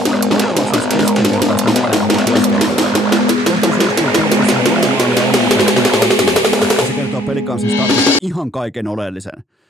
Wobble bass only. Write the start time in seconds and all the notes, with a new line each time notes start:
0.05 G#1
0.57 G#1
1.42 F#1
2.27 B1
2.78 G#1
3.63 G#1
4.58 G1
4.85 F#1
5.00 A#1
5.34 F#1
5.51 G#1
6.53 G#1